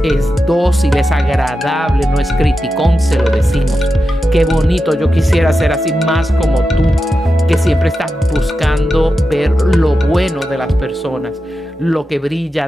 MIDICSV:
0, 0, Header, 1, 6, 480
1, 0, Start_track
1, 0, Tempo, 550459
1, 1766, Time_signature, 4, 2, 24, 8
1, 10797, End_track
2, 0, Start_track
2, 0, Title_t, "Synth texture"
2, 0, Program_c, 0, 99
2, 3685, Note_on_c, 0, 76, 84
2, 9445, Note_off_c, 0, 76, 0
2, 10797, End_track
3, 0, Start_track
3, 0, Title_t, "Soft synth lead"
3, 0, Program_c, 1, 80
3, 0, Note_on_c, 1, 69, 106
3, 325, Note_on_c, 1, 73, 105
3, 338, Note_off_c, 1, 69, 0
3, 800, Note_off_c, 1, 73, 0
3, 805, Note_on_c, 1, 78, 107
3, 1285, Note_on_c, 1, 80, 112
3, 1298, Note_off_c, 1, 78, 0
3, 1759, Note_off_c, 1, 80, 0
3, 1764, Note_on_c, 1, 78, 116
3, 2211, Note_off_c, 1, 78, 0
3, 2245, Note_on_c, 1, 76, 102
3, 2725, Note_on_c, 1, 73, 102
3, 2738, Note_off_c, 1, 76, 0
3, 2966, Note_on_c, 1, 71, 93
3, 2979, Note_off_c, 1, 73, 0
3, 3206, Note_on_c, 1, 73, 101
3, 3219, Note_off_c, 1, 71, 0
3, 3679, Note_off_c, 1, 73, 0
3, 3684, Note_on_c, 1, 71, 106
3, 4166, Note_on_c, 1, 73, 100
3, 4179, Note_off_c, 1, 71, 0
3, 4645, Note_on_c, 1, 76, 109
3, 4658, Note_off_c, 1, 73, 0
3, 5600, Note_off_c, 1, 76, 0
3, 5606, Note_on_c, 1, 76, 112
3, 6088, Note_on_c, 1, 80, 102
3, 6101, Note_off_c, 1, 76, 0
3, 6326, Note_on_c, 1, 76, 107
3, 6339, Note_off_c, 1, 80, 0
3, 7047, Note_on_c, 1, 71, 92
3, 7060, Note_off_c, 1, 76, 0
3, 7524, Note_off_c, 1, 71, 0
3, 7529, Note_on_c, 1, 69, 99
3, 8008, Note_on_c, 1, 71, 89
3, 8022, Note_off_c, 1, 69, 0
3, 8249, Note_on_c, 1, 69, 92
3, 8262, Note_off_c, 1, 71, 0
3, 10797, Note_off_c, 1, 69, 0
3, 10797, End_track
4, 0, Start_track
4, 0, Title_t, "Ambient pad"
4, 0, Program_c, 2, 92
4, 0, Note_on_c, 2, 54, 84
4, 0, Note_on_c, 2, 61, 68
4, 0, Note_on_c, 2, 64, 75
4, 0, Note_on_c, 2, 71, 87
4, 0, Note_on_c, 2, 73, 86
4, 53, Note_on_c, 2, 80, 86
4, 617, Note_off_c, 2, 64, 0
4, 1028, Note_off_c, 2, 71, 0
4, 1028, Note_on_c, 2, 69, 73
4, 1217, Note_off_c, 2, 73, 0
4, 3686, Note_off_c, 2, 54, 0
4, 3686, Note_on_c, 2, 57, 71
4, 3855, Note_on_c, 2, 64, 87
4, 4023, Note_on_c, 2, 73, 80
4, 4474, Note_off_c, 2, 61, 0
4, 4674, Note_off_c, 2, 80, 0
4, 4796, Note_off_c, 2, 69, 0
4, 4849, Note_on_c, 2, 71, 72
4, 7526, Note_off_c, 2, 57, 0
4, 7527, Note_on_c, 2, 54, 85
4, 7948, Note_on_c, 2, 80, 75
4, 8090, Note_on_c, 2, 61, 72
4, 8684, Note_on_c, 2, 69, 78
4, 8997, Note_off_c, 2, 73, 0
4, 9062, Note_off_c, 2, 64, 0
4, 9062, Note_off_c, 2, 71, 0
4, 9445, Note_off_c, 2, 61, 0
4, 9446, Note_off_c, 2, 54, 0
4, 9446, Note_off_c, 2, 80, 0
4, 9447, Note_off_c, 2, 69, 0
4, 10797, End_track
5, 0, Start_track
5, 0, Title_t, "Analog synth bass"
5, 0, Program_c, 3, 38
5, 87, Note_on_c, 3, 28, 106
5, 208, Note_on_c, 3, 30, 89
5, 221, Note_off_c, 3, 28, 0
5, 297, Note_off_c, 3, 30, 0
5, 567, Note_on_c, 3, 37, 103
5, 1119, Note_off_c, 3, 37, 0
5, 1645, Note_on_c, 3, 33, 100
5, 1736, Note_off_c, 3, 33, 0
5, 1767, Note_on_c, 3, 30, 98
5, 1947, Note_off_c, 3, 30, 0
5, 2007, Note_on_c, 3, 28, 107
5, 2125, Note_on_c, 3, 30, 87
5, 2139, Note_off_c, 3, 28, 0
5, 2216, Note_off_c, 3, 30, 0
5, 2485, Note_on_c, 3, 37, 105
5, 3038, Note_off_c, 3, 37, 0
5, 3087, Note_on_c, 3, 30, 85
5, 3639, Note_off_c, 3, 30, 0
5, 3686, Note_on_c, 3, 33, 99
5, 3867, Note_off_c, 3, 33, 0
5, 3926, Note_on_c, 3, 28, 107
5, 4045, Note_on_c, 3, 33, 88
5, 4059, Note_off_c, 3, 28, 0
5, 4136, Note_off_c, 3, 33, 0
5, 4404, Note_on_c, 3, 40, 104
5, 4958, Note_off_c, 3, 40, 0
5, 5486, Note_on_c, 3, 37, 98
5, 5576, Note_off_c, 3, 37, 0
5, 5606, Note_on_c, 3, 33, 97
5, 5787, Note_off_c, 3, 33, 0
5, 5845, Note_on_c, 3, 28, 106
5, 5965, Note_on_c, 3, 33, 86
5, 5979, Note_off_c, 3, 28, 0
5, 6056, Note_off_c, 3, 33, 0
5, 6324, Note_on_c, 3, 40, 104
5, 6878, Note_off_c, 3, 40, 0
5, 7285, Note_on_c, 3, 28, 93
5, 7376, Note_off_c, 3, 28, 0
5, 7526, Note_on_c, 3, 30, 99
5, 7707, Note_off_c, 3, 30, 0
5, 7766, Note_on_c, 3, 28, 103
5, 7886, Note_on_c, 3, 30, 90
5, 7899, Note_off_c, 3, 28, 0
5, 7976, Note_off_c, 3, 30, 0
5, 8246, Note_on_c, 3, 37, 104
5, 8799, Note_off_c, 3, 37, 0
5, 9326, Note_on_c, 3, 33, 97
5, 9416, Note_off_c, 3, 33, 0
5, 10797, End_track
6, 0, Start_track
6, 0, Title_t, "Drums"
6, 85, Note_on_c, 9, 76, 77
6, 172, Note_off_c, 9, 76, 0
6, 325, Note_on_c, 9, 36, 107
6, 325, Note_on_c, 9, 42, 80
6, 413, Note_off_c, 9, 36, 0
6, 413, Note_off_c, 9, 42, 0
6, 685, Note_on_c, 9, 42, 54
6, 772, Note_off_c, 9, 42, 0
6, 805, Note_on_c, 9, 36, 120
6, 806, Note_on_c, 9, 37, 121
6, 806, Note_on_c, 9, 42, 79
6, 806, Note_on_c, 9, 76, 35
6, 892, Note_off_c, 9, 36, 0
6, 893, Note_off_c, 9, 37, 0
6, 893, Note_off_c, 9, 42, 0
6, 893, Note_off_c, 9, 76, 0
6, 1045, Note_on_c, 9, 76, 59
6, 1132, Note_off_c, 9, 76, 0
6, 1165, Note_on_c, 9, 36, 108
6, 1165, Note_on_c, 9, 42, 37
6, 1252, Note_off_c, 9, 36, 0
6, 1252, Note_off_c, 9, 42, 0
6, 1285, Note_on_c, 9, 42, 80
6, 1372, Note_off_c, 9, 42, 0
6, 1405, Note_on_c, 9, 42, 54
6, 1405, Note_on_c, 9, 76, 75
6, 1492, Note_off_c, 9, 42, 0
6, 1492, Note_off_c, 9, 76, 0
6, 1645, Note_on_c, 9, 36, 106
6, 1732, Note_off_c, 9, 36, 0
6, 1765, Note_on_c, 9, 42, 76
6, 1852, Note_off_c, 9, 42, 0
6, 1886, Note_on_c, 9, 42, 37
6, 1973, Note_off_c, 9, 42, 0
6, 2005, Note_on_c, 9, 76, 74
6, 2092, Note_off_c, 9, 76, 0
6, 2125, Note_on_c, 9, 36, 126
6, 2212, Note_off_c, 9, 36, 0
6, 2245, Note_on_c, 9, 42, 77
6, 2332, Note_off_c, 9, 42, 0
6, 2365, Note_on_c, 9, 42, 35
6, 2453, Note_off_c, 9, 42, 0
6, 2485, Note_on_c, 9, 36, 110
6, 2572, Note_off_c, 9, 36, 0
6, 2606, Note_on_c, 9, 42, 23
6, 2626, Note_off_c, 9, 42, 0
6, 2626, Note_on_c, 9, 42, 27
6, 2645, Note_off_c, 9, 42, 0
6, 2645, Note_on_c, 9, 42, 32
6, 2666, Note_off_c, 9, 42, 0
6, 2666, Note_on_c, 9, 42, 37
6, 2686, Note_off_c, 9, 42, 0
6, 2686, Note_on_c, 9, 42, 40
6, 2705, Note_off_c, 9, 42, 0
6, 2705, Note_on_c, 9, 42, 45
6, 2725, Note_off_c, 9, 42, 0
6, 2725, Note_on_c, 9, 37, 53
6, 2725, Note_on_c, 9, 42, 75
6, 2785, Note_off_c, 9, 37, 0
6, 2785, Note_on_c, 9, 37, 69
6, 2812, Note_off_c, 9, 42, 0
6, 2846, Note_off_c, 9, 37, 0
6, 2846, Note_on_c, 9, 37, 82
6, 2846, Note_on_c, 9, 76, 74
6, 2906, Note_off_c, 9, 37, 0
6, 2906, Note_on_c, 9, 37, 101
6, 2933, Note_off_c, 9, 76, 0
6, 2965, Note_on_c, 9, 36, 104
6, 2993, Note_off_c, 9, 37, 0
6, 3005, Note_off_c, 9, 36, 0
6, 3005, Note_on_c, 9, 36, 84
6, 3045, Note_off_c, 9, 36, 0
6, 3045, Note_on_c, 9, 36, 67
6, 3085, Note_on_c, 9, 42, 36
6, 3085, Note_on_c, 9, 76, 49
6, 3132, Note_off_c, 9, 36, 0
6, 3172, Note_off_c, 9, 42, 0
6, 3172, Note_off_c, 9, 76, 0
6, 3205, Note_on_c, 9, 42, 75
6, 3225, Note_off_c, 9, 42, 0
6, 3225, Note_on_c, 9, 42, 58
6, 3246, Note_off_c, 9, 42, 0
6, 3246, Note_on_c, 9, 42, 51
6, 3265, Note_off_c, 9, 42, 0
6, 3265, Note_on_c, 9, 42, 41
6, 3286, Note_off_c, 9, 42, 0
6, 3286, Note_on_c, 9, 42, 33
6, 3305, Note_off_c, 9, 42, 0
6, 3305, Note_on_c, 9, 42, 28
6, 3326, Note_off_c, 9, 42, 0
6, 3326, Note_on_c, 9, 42, 23
6, 3326, Note_on_c, 9, 76, 74
6, 3366, Note_off_c, 9, 42, 0
6, 3366, Note_on_c, 9, 42, 32
6, 3406, Note_off_c, 9, 42, 0
6, 3406, Note_on_c, 9, 42, 40
6, 3413, Note_off_c, 9, 76, 0
6, 3445, Note_on_c, 9, 36, 120
6, 3493, Note_off_c, 9, 42, 0
6, 3533, Note_off_c, 9, 36, 0
6, 3566, Note_on_c, 9, 76, 59
6, 3653, Note_off_c, 9, 76, 0
6, 3685, Note_on_c, 9, 42, 74
6, 3773, Note_off_c, 9, 42, 0
6, 3806, Note_on_c, 9, 42, 16
6, 3836, Note_off_c, 9, 42, 0
6, 3836, Note_on_c, 9, 42, 18
6, 3866, Note_off_c, 9, 42, 0
6, 3866, Note_on_c, 9, 42, 20
6, 3897, Note_off_c, 9, 42, 0
6, 3897, Note_on_c, 9, 42, 22
6, 3926, Note_off_c, 9, 42, 0
6, 3926, Note_on_c, 9, 42, 25
6, 3926, Note_on_c, 9, 76, 76
6, 3956, Note_off_c, 9, 42, 0
6, 3956, Note_on_c, 9, 42, 27
6, 3986, Note_off_c, 9, 42, 0
6, 3986, Note_on_c, 9, 42, 29
6, 4013, Note_off_c, 9, 76, 0
6, 4016, Note_off_c, 9, 42, 0
6, 4016, Note_on_c, 9, 42, 31
6, 4045, Note_on_c, 9, 36, 108
6, 4103, Note_off_c, 9, 42, 0
6, 4133, Note_off_c, 9, 36, 0
6, 4166, Note_on_c, 9, 42, 76
6, 4253, Note_off_c, 9, 42, 0
6, 4285, Note_on_c, 9, 42, 36
6, 4373, Note_off_c, 9, 42, 0
6, 4525, Note_on_c, 9, 36, 107
6, 4605, Note_off_c, 9, 36, 0
6, 4605, Note_on_c, 9, 36, 89
6, 4645, Note_on_c, 9, 37, 118
6, 4645, Note_on_c, 9, 42, 74
6, 4645, Note_on_c, 9, 76, 35
6, 4685, Note_off_c, 9, 36, 0
6, 4685, Note_on_c, 9, 36, 74
6, 4732, Note_off_c, 9, 37, 0
6, 4732, Note_off_c, 9, 42, 0
6, 4732, Note_off_c, 9, 76, 0
6, 4772, Note_off_c, 9, 36, 0
6, 4885, Note_on_c, 9, 36, 102
6, 4885, Note_on_c, 9, 76, 58
6, 4972, Note_off_c, 9, 36, 0
6, 4972, Note_off_c, 9, 76, 0
6, 5005, Note_on_c, 9, 42, 35
6, 5092, Note_off_c, 9, 42, 0
6, 5125, Note_on_c, 9, 42, 74
6, 5213, Note_off_c, 9, 42, 0
6, 5245, Note_on_c, 9, 42, 50
6, 5245, Note_on_c, 9, 76, 72
6, 5305, Note_off_c, 9, 76, 0
6, 5305, Note_on_c, 9, 76, 59
6, 5332, Note_off_c, 9, 42, 0
6, 5365, Note_off_c, 9, 76, 0
6, 5365, Note_on_c, 9, 36, 103
6, 5365, Note_on_c, 9, 76, 47
6, 5425, Note_off_c, 9, 76, 0
6, 5425, Note_on_c, 9, 76, 39
6, 5452, Note_off_c, 9, 36, 0
6, 5513, Note_off_c, 9, 76, 0
6, 5605, Note_on_c, 9, 42, 72
6, 5693, Note_off_c, 9, 42, 0
6, 5725, Note_on_c, 9, 42, 36
6, 5812, Note_off_c, 9, 42, 0
6, 5845, Note_on_c, 9, 36, 51
6, 5845, Note_on_c, 9, 76, 79
6, 5885, Note_off_c, 9, 36, 0
6, 5885, Note_on_c, 9, 36, 62
6, 5925, Note_off_c, 9, 36, 0
6, 5925, Note_on_c, 9, 36, 70
6, 5932, Note_off_c, 9, 76, 0
6, 5965, Note_off_c, 9, 36, 0
6, 5965, Note_on_c, 9, 36, 83
6, 6005, Note_off_c, 9, 36, 0
6, 6005, Note_on_c, 9, 36, 92
6, 6045, Note_off_c, 9, 36, 0
6, 6045, Note_on_c, 9, 36, 101
6, 6085, Note_on_c, 9, 42, 74
6, 6126, Note_off_c, 9, 42, 0
6, 6126, Note_on_c, 9, 42, 60
6, 6132, Note_off_c, 9, 36, 0
6, 6166, Note_off_c, 9, 42, 0
6, 6166, Note_on_c, 9, 42, 47
6, 6205, Note_on_c, 9, 36, 99
6, 6206, Note_off_c, 9, 42, 0
6, 6206, Note_on_c, 9, 42, 35
6, 6292, Note_off_c, 9, 36, 0
6, 6293, Note_off_c, 9, 42, 0
6, 6446, Note_on_c, 9, 42, 51
6, 6533, Note_off_c, 9, 42, 0
6, 6566, Note_on_c, 9, 37, 114
6, 6566, Note_on_c, 9, 42, 73
6, 6653, Note_off_c, 9, 37, 0
6, 6653, Note_off_c, 9, 42, 0
6, 6685, Note_on_c, 9, 36, 100
6, 6686, Note_on_c, 9, 76, 76
6, 6772, Note_off_c, 9, 36, 0
6, 6773, Note_off_c, 9, 76, 0
6, 6926, Note_on_c, 9, 42, 34
6, 6926, Note_on_c, 9, 76, 52
6, 7013, Note_off_c, 9, 42, 0
6, 7013, Note_off_c, 9, 76, 0
6, 7046, Note_on_c, 9, 42, 74
6, 7133, Note_off_c, 9, 42, 0
6, 7165, Note_on_c, 9, 36, 117
6, 7167, Note_on_c, 9, 42, 48
6, 7196, Note_off_c, 9, 42, 0
6, 7196, Note_on_c, 9, 42, 39
6, 7227, Note_off_c, 9, 42, 0
6, 7227, Note_on_c, 9, 42, 31
6, 7253, Note_off_c, 9, 36, 0
6, 7257, Note_off_c, 9, 42, 0
6, 7257, Note_on_c, 9, 42, 27
6, 7286, Note_off_c, 9, 42, 0
6, 7286, Note_on_c, 9, 42, 21
6, 7286, Note_on_c, 9, 76, 76
6, 7317, Note_off_c, 9, 42, 0
6, 7317, Note_on_c, 9, 42, 17
6, 7347, Note_off_c, 9, 42, 0
6, 7347, Note_on_c, 9, 42, 14
6, 7373, Note_off_c, 9, 76, 0
6, 7377, Note_off_c, 9, 42, 0
6, 7377, Note_on_c, 9, 42, 12
6, 7407, Note_on_c, 9, 76, 60
6, 7464, Note_off_c, 9, 42, 0
6, 7494, Note_off_c, 9, 76, 0
6, 7525, Note_on_c, 9, 36, 98
6, 7526, Note_on_c, 9, 42, 76
6, 7613, Note_off_c, 9, 36, 0
6, 7613, Note_off_c, 9, 42, 0
6, 7646, Note_on_c, 9, 42, 37
6, 7734, Note_off_c, 9, 42, 0
6, 7766, Note_on_c, 9, 76, 80
6, 7853, Note_off_c, 9, 76, 0
6, 8006, Note_on_c, 9, 36, 101
6, 8006, Note_on_c, 9, 42, 79
6, 8093, Note_off_c, 9, 36, 0
6, 8093, Note_off_c, 9, 42, 0
6, 8125, Note_on_c, 9, 42, 36
6, 8212, Note_off_c, 9, 42, 0
6, 8366, Note_on_c, 9, 42, 51
6, 8453, Note_off_c, 9, 42, 0
6, 8486, Note_on_c, 9, 36, 112
6, 8486, Note_on_c, 9, 37, 111
6, 8486, Note_on_c, 9, 42, 75
6, 8486, Note_on_c, 9, 76, 37
6, 8573, Note_off_c, 9, 36, 0
6, 8573, Note_off_c, 9, 37, 0
6, 8573, Note_off_c, 9, 42, 0
6, 8573, Note_off_c, 9, 76, 0
6, 8726, Note_on_c, 9, 76, 64
6, 8813, Note_off_c, 9, 76, 0
6, 8846, Note_on_c, 9, 36, 99
6, 8846, Note_on_c, 9, 42, 35
6, 8933, Note_off_c, 9, 36, 0
6, 8933, Note_off_c, 9, 42, 0
6, 8966, Note_on_c, 9, 42, 80
6, 9053, Note_off_c, 9, 42, 0
6, 9086, Note_on_c, 9, 42, 50
6, 9086, Note_on_c, 9, 76, 79
6, 9173, Note_off_c, 9, 42, 0
6, 9173, Note_off_c, 9, 76, 0
6, 9326, Note_on_c, 9, 36, 95
6, 9413, Note_off_c, 9, 36, 0
6, 10797, End_track
0, 0, End_of_file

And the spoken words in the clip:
es dócil, es agradable, no es criticón, se lo decimos. Qué bonito, yo quisiera ser así más como tú que siempre estás buscando ver lo bueno de las personas, lo que brilla